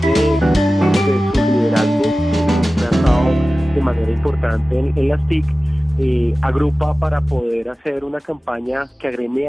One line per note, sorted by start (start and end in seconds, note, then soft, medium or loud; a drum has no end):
0.00 0.13 E2 medium
0.00 0.39 E4 loud
0.00 ride soft
0.15 0.52 D2 medium
0.15 snare medium
0.15 hi-hat pedal medium
0.15 ride medium
0.41 0.53 E3 medium
0.41 0.54 G3 medium
0.41 0.54 B3 medium
0.41 0.54 D4 medium
0.41 0.54 F#4 medium
0.54 1.31 G2 medium
0.54 0.82 D4 medium
0.54 kick soft
0.54 ride medium
0.81 0.93 E3 medium
0.81 0.93 G3 medium
0.81 0.93 D4 medium
0.81 0.94 F#4 medium
0.81 0.89 F#4 medium
0.94 1.33 G4 medium
0.94 snare medium
0.94 hi-hat pedal soft
0.94 ride medium
1.34 2.00 A2 medium
1.34 2.59 D4 medium
1.34 kick soft
1.34 ride medium
1.76 snare medium
1.76 hi-hat pedal medium
1.76 ride medium
2.03 2.11 A2 soft
2.03 ride medium
2.18 2.87 E2 medium
2.33 snare soft
2.47 2.61 G3 medium
2.47 2.61 B3 medium
2.47 2.61 D4 medium
2.47 snare medium
2.62 snare medium
2.62 hi-hat pedal soft
2.77 snare medium
2.91 3.05 E2 medium
2.91 2.99 D3 soft
2.91 3.09 F#3 medium
2.91 3.17 C4 medium
2.91 3.25 E4 medium
2.91 snare medium
3.00 7.37 D3 medium
3.06 7.39 D2 medium
3.06 kick medium
3.06 crash medium
3.10 7.47 F#3 soft
3.18 7.55 C4 medium
3.26 7.63 E4 medium